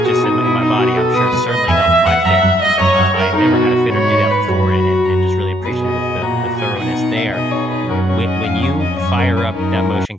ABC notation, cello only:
X:1
M:6/8
L:1/8
Q:3/8=108
K:Bmix
V:1 name="Cello" clef=bass
B,,6 | [K:B] B,, B,, z E,, E,, E,, | F,, F,, z F,, F,, F,, | B,,3 G,,3 |
F,,3 F,,2 z | B,,3 A,,3 | B,,3 B,,3 | F,,3 ^E,,3 |
F,,3 F,,3 |]